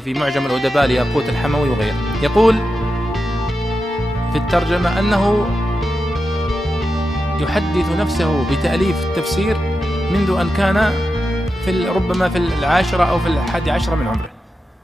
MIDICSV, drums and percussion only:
0, 0, Header, 1, 2, 480
1, 0, Start_track
1, 0, Key_signature, -2, "major"
1, 0, Tempo, 666667
1, 583, Time_signature, 4, 2, 24, 8
1, 10269, End_track
2, 0, Start_track
2, 0, Title_t, "Drums"
2, 8264, Note_on_c, 9, 36, 97
2, 8265, Note_on_c, 9, 43, 101
2, 8336, Note_off_c, 9, 36, 0
2, 8337, Note_off_c, 9, 43, 0
2, 8624, Note_on_c, 9, 43, 55
2, 8696, Note_off_c, 9, 43, 0
2, 8741, Note_on_c, 9, 38, 107
2, 8813, Note_off_c, 9, 38, 0
2, 8983, Note_on_c, 9, 43, 54
2, 9055, Note_off_c, 9, 43, 0
2, 9583, Note_on_c, 9, 43, 52
2, 9655, Note_off_c, 9, 43, 0
2, 9702, Note_on_c, 9, 38, 92
2, 9774, Note_off_c, 9, 38, 0
2, 9825, Note_on_c, 9, 43, 57
2, 9897, Note_off_c, 9, 43, 0
2, 9942, Note_on_c, 9, 36, 77
2, 10014, Note_off_c, 9, 36, 0
2, 10183, Note_on_c, 9, 36, 97
2, 10183, Note_on_c, 9, 43, 96
2, 10255, Note_off_c, 9, 36, 0
2, 10255, Note_off_c, 9, 43, 0
2, 10269, End_track
0, 0, End_of_file